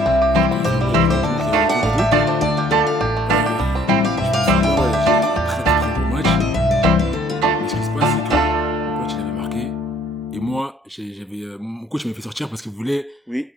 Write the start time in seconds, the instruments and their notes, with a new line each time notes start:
Already playing: five-string banjo G3 E4, steel-string acoustic guitar E5
0.06 upright bass C2, steel-string acoustic guitar C3, five-string banjo C4
0.22 five-string banjo G4
0.34 steel-string acoustic guitar E3 G3 C4 E4, mandolin C4 E4 C5 G5, five-string banjo E4
0.51 five-string banjo C4
0.64 upright bass B1, steel-string acoustic guitar G2 C5, five-string banjo G4
0.81 five-string banjo G3, steel-string acoustic guitar E4
0.93 upright bass C2, steel-string acoustic guitar E3 G3 C4 E4 G4, mandolin C4 E4 C5 G5, five-string banjo E4
1.10 steel-string acoustic guitar C4 E4 C5, five-string banjo G4
1.23 upright bass D2, steel-string acoustic guitar D3 D5, five-string banjo D4
1.40 five-string banjo D4, steel-string acoustic guitar E5
1.52 steel-string acoustic guitar D3 A3 D4 F4 F5, mandolin A3 F4 D5 A5, five-string banjo A3
1.69 five-string banjo D4, steel-string acoustic guitar F#5
1.81 upright bass A1, steel-string acoustic guitar A2 F5, five-string banjo D4
1.98 five-string banjo G4, steel-string acoustic guitar E5
2.11 steel-string acoustic guitar D3 A3 D4 F4 D5, mandolin A3 F4 D5 A5, five-string banjo A3
2.27 five-string banjo D4, steel-string acoustic guitar C5
2.41 upright bass D2, steel-string acoustic guitar D3 D5, five-string banjo D4
2.57 steel-string acoustic guitar F4, five-string banjo G4
2.70 steel-string acoustic guitar D3 A3 D4 F4 A4, mandolin A3 F4 D5 A5, five-string banjo D4
2.87 five-string banjo D4, steel-string acoustic guitar F5
3.00 upright bass A1, steel-string acoustic guitar A2, five-string banjo G4
3.17 five-string banjo A3
3.29 steel-string acoustic guitar D3 A3 D4 F4, mandolin A3 F4 D5 A5, five-string banjo D4
3.45 steel-string acoustic guitar D4 F4, five-string banjo G4
3.58 upright bass C2, steel-string acoustic guitar C3, five-string banjo G3
3.75 five-string banjo C4
3.87 upright bass A1, steel-string acoustic guitar E3 G3 C4 E4, mandolin C4 E4 C5 G5, five-string banjo E4
4.04 steel-string acoustic guitar C4 E4 F5, five-string banjo G4
4.17 upright bass B1, steel-string acoustic guitar G2 E5, five-string banjo C4
4.33 five-string banjo G4, steel-string acoustic guitar F5
4.46 upright bass C2, steel-string acoustic guitar E3 G3 C4 E4 E5, five-string banjo G3, mandolin C4 E4 C5 G5
4.62 steel-string acoustic guitar C4 E4 G5, five-string banjo E4
4.77 upright bass D2, steel-string acoustic guitar D3 F5, five-string banjo D4
4.93 five-string banjo G4, steel-string acoustic guitar E5
5.05 steel-string acoustic guitar D3 A3 D4 F4 D5, mandolin A3 F4 D5 A5, five-string banjo D4
5.22 five-string banjo D4, steel-string acoustic guitar D4 F4 D5
5.36 upright bass E2, steel-string acoustic guitar A2, five-string banjo G4
5.52 five-string banjo A3
5.65 upright bass D2, steel-string acoustic guitar D3 A3 D4 F4, mandolin A3 F4 D5 A5, five-string banjo D4
5.81 steel-string acoustic guitar D4 F4, five-string banjo G4
5.95 upright bass C2, steel-string acoustic guitar C3
6.23 upright bass A1, steel-string acoustic guitar E3 G3 C4 E4 F5, five-string banjo G3 C4 E4, mandolin C4 E4 C5 G5
6.40 steel-string acoustic guitar C4 E4 D#5
6.54 upright bass B1, steel-string acoustic guitar G2 E5
6.71 steel-string acoustic guitar D5
6.83 upright bass C2, steel-string acoustic guitar E3 G3 C4 E4 C5, five-string banjo G3 C4 E4, mandolin C4 E4 C5 G5
6.99 steel-string acoustic guitar C4 E4 B4
7.13 upright bass D2, steel-string acoustic guitar D3 A4
7.29 steel-string acoustic guitar F4
7.42 steel-string acoustic guitar D3 A3 D4 F4, mandolin A3 F4 D5 A5, five-string banjo A3 D4
7.59 steel-string acoustic guitar D4 F4
7.72 upright bass A1, steel-string acoustic guitar A2
8.01 steel-string acoustic guitar D3 A3 D4 F4, mandolin A3 F4 D5 A5, five-string banjo A3 D4
8.17 steel-string acoustic guitar D4 F4
8.30 upright bass D2, steel-string acoustic guitar D3 A3 D4 F4, mandolin A3 F4 D5 A5, five-string banjo A3 D4
8.35 five-string banjo F4 A4